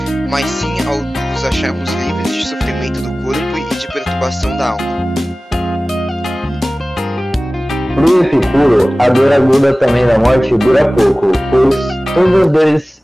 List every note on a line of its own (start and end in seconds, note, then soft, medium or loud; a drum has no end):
0.00 0.51 C2 medium
0.00 0.71 G3 medium
0.00 0.71 C4 medium
0.00 0.71 D#4 medium
0.00 1.48 C5 medium
0.00 7.30 F5 medium
0.06 0.26 D#4 medium
0.06 closed hi-hat medium
0.26 0.43 C4 medium
0.42 0.65 G3 medium
0.42 0.65 C4 medium
0.42 0.65 D#4 medium
0.42 0.61 F4 medium
0.42 0.64 G4 medium
0.42 closed hi-hat medium
0.61 1.10 A#1 medium
0.61 0.79 A#4 medium
0.79 1.00 D#4 medium
0.79 snare loud
0.79 closed hi-hat medium
1.00 1.16 C4 medium
1.15 1.48 C2 medium
1.15 1.38 G3 soft
1.15 1.38 C4 medium
1.15 1.38 D#4 medium
1.15 1.34 F4 medium
1.15 1.37 G4 medium
1.15 closed hi-hat medium
1.36 1.52 A#4 medium
1.51 2.01 F2 medium
1.51 1.77 G#3 medium
1.51 1.77 C4 medium
1.51 1.71 D#4 medium
1.51 1.78 F4 medium
1.51 12.46 C5 medium
1.51 kick loud
1.51 closed hi-hat medium
1.71 1.88 C4 medium
1.87 2.11 F3 medium
1.87 2.39 G#3 medium
1.87 2.39 C4 medium
1.87 2.10 C4 medium
1.87 2.10 F4 medium
1.87 2.07 F4 loud
1.87 2.39 G4 medium
1.87 2.10 G#4 medium
1.87 closed hi-hat medium
2.07 2.23 F2 medium
2.07 2.25 A#4 medium
2.24 2.43 D#4 medium
2.24 snare loud
2.24 closed hi-hat medium
2.43 2.62 C4 medium
2.43 muted picked electric bass stroke soft
2.61 2.97 D2 medium
2.61 2.84 F3 medium
2.61 3.63 G#3 medium
2.61 3.63 C4 medium
2.61 2.84 C4 medium
2.61 2.97 C4 medium
2.61 2.83 F4 medium
2.61 3.63 F4 medium
2.61 2.83 G#4 medium
2.61 kick medium
2.61 closed hi-hat medium
2.97 3.79 C2 loud
2.97 closed hi-hat medium
3.34 3.57 F3 medium
3.34 3.56 C4 medium
3.34 3.56 F4 medium
3.34 3.53 F4 loud
3.34 3.56 G#4 medium
3.34 closed hi-hat medium
3.53 3.72 A#4 medium
3.71 3.90 C5 medium
3.71 snare loud
3.71 closed hi-hat medium
3.89 4.07 D#5 medium
3.89 muted picked electric bass stroke soft
4.06 4.43 F2 medium
4.06 4.29 F3 medium
4.06 4.29 C4 medium
4.06 4.29 F4 medium
4.06 4.28 G#4 medium
4.06 4.43 F5 medium
4.06 closed hi-hat medium
4.43 4.92 D2 medium
4.43 4.68 G#3 medium
4.43 4.69 C4 medium
4.43 4.69 D#4 medium
4.43 5.14 F5 loud
4.43 kick loud
4.43 closed hi-hat medium
4.79 5.02 F3 medium
4.79 5.30 G#3 medium
4.79 5.31 C4 medium
4.79 5.02 C4 medium
4.79 5.02 F4 medium
4.79 5.31 F4 medium
4.79 5.01 G#4 medium
4.79 closed hi-hat medium
4.98 5.31 F2 medium
5.16 snare loud
5.16 closed hi-hat medium
5.51 6.34 F2 medium
5.51 5.75 F3 medium
5.51 6.53 G#3 medium
5.51 6.54 C4 medium
5.51 5.75 C4 medium
5.51 6.54 F4 medium
5.51 5.74 F4 medium
5.51 5.74 G#4 medium
5.51 5.88 F5 loud
5.51 kick medium
5.51 closed hi-hat medium
5.89 6.09 D#5 medium
5.89 closed hi-hat medium
6.09 6.27 F5 medium
6.24 6.48 F3 medium
6.24 6.47 C4 medium
6.24 6.47 F4 medium
6.24 6.47 G#4 medium
6.24 6.45 D#5 medium
6.24 closed hi-hat medium
6.44 6.92 D2 medium
6.44 6.61 C5 medium
6.62 6.80 A#4 medium
6.62 snare loud
6.62 closed hi-hat medium
6.81 6.99 C5 medium
6.97 7.30 G2 medium
6.97 7.20 F3 medium
6.97 7.20 C4 medium
6.97 7.20 F4 medium
6.97 7.19 G#4 medium
6.97 7.16 A#4 medium
6.97 closed hi-hat medium
7.18 7.34 G4 medium
7.33 7.83 C2 loud
7.33 7.59 G3 medium
7.33 7.59 C4 medium
7.33 7.60 D#4 medium
7.33 7.52 F#4 medium
7.33 12.46 D#5 medium
7.33 10.22 G5 medium
7.33 kick loud
7.33 closed hi-hat medium
7.54 7.71 F4 medium
7.70 8.21 G3 medium
7.70 7.93 G3 medium
7.70 7.93 C4 medium
7.70 8.22 C4 medium
7.70 7.92 D#4 medium
7.70 8.22 D#4 medium
7.70 7.92 G4 medium
7.70 7.89 G4 medium
7.70 closed hi-hat medium
7.89 8.05 C2 medium
7.89 8.08 F4 loud
8.07 8.42 D#4 medium
8.07 snare loud
8.07 closed hi-hat medium
8.25 muted picked electric bass stroke soft
8.42 8.81 A#1 medium
8.42 9.45 G3 medium
8.42 8.66 G3 medium
8.42 9.45 C4 medium
8.42 8.65 C4 medium
8.42 9.14 C4 loud
8.42 8.65 D#4 medium
8.42 9.45 F4 medium
8.42 8.65 G4 medium
8.42 kick medium
8.42 closed hi-hat medium
8.80 9.61 G2 loud
8.80 closed hi-hat medium
9.15 9.38 G3 medium
9.15 9.38 C4 medium
9.15 9.38 D#4 medium
9.15 9.38 G4 medium
9.15 closed hi-hat medium
9.53 snare loud
9.53 closed hi-hat medium
9.71 muted picked electric bass stroke soft
9.88 10.25 C2 medium
9.88 10.11 G3 medium
9.88 10.11 C4 medium
9.88 10.11 D#4 medium
9.88 10.10 G4 medium
9.88 closed hi-hat medium
10.23 10.74 A#1 loud
10.23 10.50 G3 medium
10.23 10.50 C4 medium
10.23 10.51 D#4 loud
10.23 12.46 F5 medium
10.23 kick loud
10.23 closed hi-hat medium
10.61 11.12 G3 medium
10.61 10.84 G3 medium
10.61 11.13 C4 medium
10.61 10.84 C4 medium
10.61 10.84 D#4 medium
10.61 11.13 D#4 medium
10.61 10.83 G4 medium
10.61 closed hi-hat medium
10.80 11.12 C2 medium
10.98 snare loud
10.98 closed hi-hat medium
11.34 12.16 C2 medium
11.34 12.36 G3 medium
11.34 11.57 G3 medium
11.34 12.36 C4 medium
11.34 11.57 C4 medium
11.34 11.56 D#4 medium
11.34 12.36 F4 medium
11.34 11.56 G4 medium
11.34 11.70 F5 medium
11.34 kick medium
11.34 closed hi-hat medium
11.71 11.90 D#5 loud
11.71 closed hi-hat medium
11.90 12.06 F5 medium
12.06 12.30 G3 medium
12.06 12.29 C4 medium
12.06 12.29 D#4 medium
12.06 12.29 G4 medium
12.06 12.25 D#5 medium
12.06 closed hi-hat medium
12.25 12.46 A#1 medium
12.25 12.44 C5 medium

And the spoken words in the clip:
mas sim ao dos acharmos livres de sofrimento do corpo e de perturbação da alma. Para o Epicuro, a dor aguda também da morte dura pouco, pois todas as dores